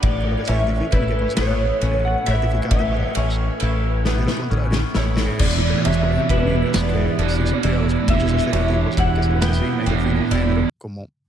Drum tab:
CC |------------|------------|x-----------|------------|
RD |x-x-x-x-x-x-|x-x-x-------|--x-x-x-x-x-|x-x-x-x-x-x-|
SD |------o-----|------oo-ooo|------o-----|------o-----|
BD |o---o-------|o-----------|o---o-------|o---o-------|